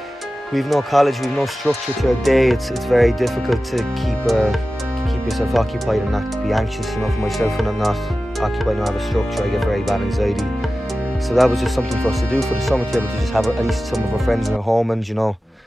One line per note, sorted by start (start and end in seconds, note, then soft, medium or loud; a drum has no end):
0.00 1.97 A#1 medium
0.00 3.62 A#3 medium
0.00 0.20 F4 medium
0.00 0.78 C5 medium
0.00 riser medium
0.21 3.44 F4 medium
0.21 0.46 G#4 loud
0.21 closed hi-hat medium
0.38 2.00 G#4 medium
0.38 2.00 D5 medium
0.47 0.62 F4 medium
0.72 0.97 D4 medium
0.72 closed hi-hat medium
0.98 1.13 A#3 medium
0.98 reverse cymbal medium
1.23 1.48 D4 medium
1.23 closed hi-hat medium
1.49 1.73 F4 medium
1.49 cross-stick medium
1.74 1.99 G#4 medium
1.74 closed hi-hat medium
2.00 6.04 C2 medium
2.00 6.07 C3 medium
2.00 2.24 A#3 medium
2.00 kick loud
2.17 6.88 A#4 medium
2.25 2.40 C4 medium
2.25 closed hi-hat medium
2.41 6.88 C4 medium
2.51 2.65 D#4 medium
2.51 kick loud
2.51 cross-stick loud
2.76 3.00 G4 medium
2.76 closed hi-hat medium
2.92 6.88 D#5 medium
3.02 3.16 D#4 medium
3.02 kick loud
3.27 3.51 C4 medium
3.27 closed hi-hat medium
3.52 3.67 G4 medium
3.52 kick loud
3.52 cross-stick loud
3.78 4.02 C4 medium
3.78 closed hi-hat medium
4.03 4.28 D#4 medium
4.03 kick loud
4.29 4.53 G4 loud
4.29 closed hi-hat medium
4.54 4.69 D#4 medium
4.54 kick loud
4.54 cross-stick loud
4.80 5.04 C4 medium
4.80 closed hi-hat medium
5.05 5.20 A#3 medium
5.05 kick loud
5.31 5.55 C4 medium
5.31 closed hi-hat medium
5.56 5.80 D#4 medium
5.56 kick loud
5.56 cross-stick loud
5.81 6.05 G4 medium
5.81 closed hi-hat medium
6.07 8.08 G#1 medium
6.07 8.10 G#3 medium
6.07 6.31 C4 medium
6.07 kick loud
6.32 6.47 D#4 medium
6.32 8.10 D#4 medium
6.32 closed hi-hat medium
6.58 6.72 G4 medium
6.58 kick loud
6.58 cross-stick loud
6.69 8.91 C5 medium
6.80 7.07 G#4 medium
6.80 8.10 G5 medium
6.80 closed hi-hat medium
7.08 7.23 G4 medium
7.08 kick loud
7.34 7.58 D#4 medium
7.34 closed hi-hat medium
7.59 7.74 G#4 medium
7.59 kick loud
7.59 cross-stick loud
7.85 8.09 D#4 medium
7.85 closed hi-hat medium
8.10 11.76 A#3 medium
8.10 8.34 F4 medium
8.10 kick loud
8.32 11.54 F4 medium
8.32 8.60 G#4 loud
8.32 closed hi-hat medium
8.37 10.13 G#4 medium
8.54 10.13 D5 medium
8.61 8.75 F4 medium
8.61 kick loud
8.61 cross-stick loud
8.86 9.10 D4 medium
8.86 closed hi-hat medium
9.12 9.26 A#3 medium
9.12 kick loud
9.37 9.61 D5 medium
9.37 closed hi-hat medium
9.62 9.86 A#3 medium
9.62 kick loud
9.62 cross-stick medium
9.88 10.11 A#3 loud
9.88 closed hi-hat medium
10.13 14.17 C2 medium
10.13 14.20 C3 medium
10.13 10.37 A#3 medium
10.13 kick loud
10.38 10.53 C4 medium
10.38 14.57 C4 medium
10.38 closed hi-hat medium
10.57 14.57 D#5 loud
10.64 10.79 D#4 medium
10.64 14.57 A#4 medium
10.64 kick loud
10.64 cross-stick medium
10.90 11.14 G4 medium
10.90 closed hi-hat medium
11.15 11.29 D#4 medium
11.15 kick loud
11.40 11.65 C4 medium
11.40 closed hi-hat medium
11.65 11.80 G4 medium
11.65 kick loud
11.65 cross-stick loud
11.91 12.15 C4 medium
11.91 closed hi-hat medium
12.16 12.41 D#4 medium
12.16 kick loud
12.42 12.66 G4 loud
12.42 closed hi-hat medium
12.67 12.82 D#4 medium
12.67 kick loud
12.67 cross-stick loud
12.93 13.17 C4 medium
12.93 closed hi-hat medium
13.18 13.33 A#3 medium
13.18 kick loud
13.44 13.68 A#3 medium
13.44 closed hi-hat medium
13.69 13.93 D#4 medium
13.69 kick loud
13.69 cross-stick medium
13.94 14.19 G4 medium
13.94 closed hi-hat medium
14.20 14.57 G#1 medium
14.20 14.57 G#3 medium
14.20 14.44 C4 medium
14.20 kick loud
14.41 14.57 G5 medium
14.45 14.57 D#4 medium
14.45 closed hi-hat medium
14.50 14.57 C5 medium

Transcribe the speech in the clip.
we've no college. We've no structure to our day. It's it's very difficult to keep a keep yourself occupied and not be anxious. You know, for myself when I'm not occupied and I have a structure, I get very bad anxiety. So that was just something for us to do for the summer to be able to just have at least some of our friends in our home and you know.